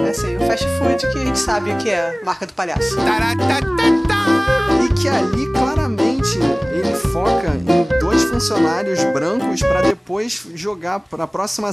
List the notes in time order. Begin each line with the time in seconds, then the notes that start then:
0.06 A#4
0.17 A#1 G#4
0.27 A#4
0.39 A#3 C#4 F4
0.49 C5
0.60 F2 C#5
0.83 A#3 C#4 F4
1.02 C2 C5
1.13 G#4
1.24 G3 C4 E4 G4
1.47 G2 F4
1.59 F4
1.68 G3 C4 E4 G4
1.92 C5
2.76 C2 A#4, kick
2.91 G4
2.97 G3 C4 E4, snare
3.02 F4
3.12 E4
3.19 G2, kick
3.39 G3 C4 G4, snare
3.43 F4
3.52 G4
3.62 C2 E4, kick
3.83 G3 C4 E4, snare
3.94 snare
4.05 G2, kick
4.16 snare
4.25 G3 C4 E4, snare
4.47 C2 C5, kick
4.59 G#4
4.67 G3 C4 E4 G4, snare
4.79 F4
4.86 E4
4.90 G2 F4, kick
5.10 G3 C4 E4 G4, snare
5.21 G#4
5.32 C2 G4, kick
5.54 G3 C4 G4, snare
5.76 G2, kick
5.98 G3 C4 E4, snare
6.19 A#1 G#4, kick
6.32 A#4
6.40 A#3 C#4 F4 C#5, snare
6.52 C#5
6.62 F2 C5, kick
6.82 A#3 C#4 F4 A#4, snare
6.93 G#4
7.02 A#1 G4, kick
7.25 A#3 C#4 G4, snare
7.47 F2, kick
7.67 A#3 C#4 F4, snare
7.90 C2 C5, kick
8.01 G#4
8.11 G3 C4 E4 G4, snare
8.33 G2 G#4, kick
8.54 G3 C4 E4 A#4, snare
8.77 C5
8.97 G3 C4 E4
9.39 G3 C4 E4
9.61 C2 C#5, kick
9.83 G3 C4 E4, snare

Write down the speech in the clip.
É assim, o fast food que a gente sabe que é a marca do palhaço. E que ali claramente ele foca em dois funcionários brancos para depois jogar pra próxima